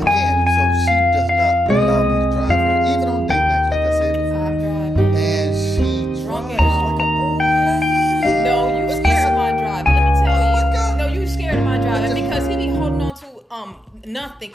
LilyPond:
<<
  \new Staff \with { instrumentName = "Pedal steel guitar" } { \time 4/4 \key ees \mixolydian \tempo 4 = 73 aes''8 aes''8 f''8 f''8 ees''4 f''4 | g''8 ees''2. r8 | bes''8 bes''8 g''8 g''8 f''4 g''4 | aes''8 f''2. r8 | }
  \new Staff \with { instrumentName = "Steel-string acoustic guitar" } { \time 4/4 \key ees \mixolydian << { f'2 <aes c' aes'>2~ | <aes c' aes'>2 <ees' g'>2 | r2 <ees' g'>2 | r2 <bes des' f'>2 | } \\ { f,2. f4 | ees2. c'4 | ees2. bes4 | des2. des8 ees8 | } >> }
  \new Staff \with { instrumentName = "Upright bass" } { \clef bass \time 4/4 \key ees \mixolydian f,2 c,4 f,4 | ees,2 g,4 ees,4 | ees,2 bes,,4 ees,4 | des,2 aes,,4 des,4 | }
>>